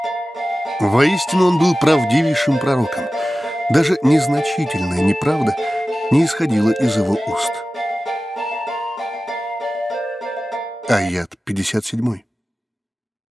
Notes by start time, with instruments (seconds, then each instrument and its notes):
Already playing: pan flute F5, quena A#5
0.04 charango A#4 D5 F5
0.34 charango A#4 D5 F5, pan flute F5, quena G5
0.50 charango D5 F5
0.65 charango A#4 D5 F5, pan flute G5, quena A5
0.97 charango A#4 D5 F5, pan flute A5, quena A#5
1.12 charango D5 F5
1.27 charango A#4 D5 F5, pan flute A#5, quena C6
1.57 charango A#4 D5 F5, pan flute G5, quena A5
1.74 charango D5 F5
1.89 charango A#4 D5 F5, pan flute F5
1.94 quena A#5
2.19 charango A#4 D5 F5, pan flute D5, quena F5
2.35 charango D5 F5
2.51 charango A#4 D5 F5, pan flute C5, quena D5
2.82 charango A#4 D5 F5, pan flute C5, quena D5
2.97 charango D5 F5
3.12 charango A#4 D5 F5, pan flute D5, quena F5
3.43 charango A#4 D5 F5, quena F5, pan flute F5
3.58 charango D5 F5
3.74 charango A4 D5 F5
4.04 charango A4 D5 F5, pan flute F5, quena F5
4.20 charango D5 F5
4.36 charango A4 D5 F5, pan flute G5, quena G5
4.65 charango A4 D5 F5, pan flute A5, quena A5
4.81 charango D5 F5
4.96 charango A4 D5 F5, pan flute A5, quena A5
5.27 charango A4 D5 F5, quena G5, pan flute G5
5.42 charango D5 F5
5.57 charango A4 C5 F5, quena F5, pan flute F5
5.87 charango A4 C5 F5, quena A5, pan flute A5
6.03 charango C5 F5
6.19 charango A4 C5 F5, pan flute G5
6.23 quena G5
6.50 charango A4 C5 F5
6.55 pan flute C5, quena C5
6.65 charango C5 F5
6.81 charango A4 C5 F5, pan flute D5
6.86 quena D5
7.13 charango A4 C5 F5, pan flute F5, quena A#5
7.28 charango C5 F5
7.43 charango A#4 D5 F5
7.74 charango A#4 D5 F5, pan flute F5, quena G5
7.89 charango D5 F5
8.06 charango A#4 D5 F5, pan flute G5, quena A5
8.36 charango A#4 D5 F5, pan flute A5, quena A#5
8.51 charango D5 F5
8.67 charango A#4 D5 F5, pan flute A#5, quena C6
8.97 charango A#4 D5 F5, pan flute G5
9.02 quena A#5
9.07 quena A5
9.13 charango D5 F5
9.27 charango A#4 D5 F5, pan flute F5
9.33 quena A#5
9.60 charango A#4 D5 F5, pan flute D5, quena F5
9.74 charango D5 F5
9.90 charango A#4 D5 F5, pan flute C5, quena D5
10.21 charango A#4 D5 F5, pan flute C5, quena D5
10.37 charango D5 F5
10.52 charango A#4 D5 F5
10.83 charango A#4 D5 F5, pan flute F5, quena F5
10.99 charango D5 F5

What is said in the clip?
Воистину он был правдивейшим пророком. Даже незначительная неправда не исходила из его уст. Аят 57.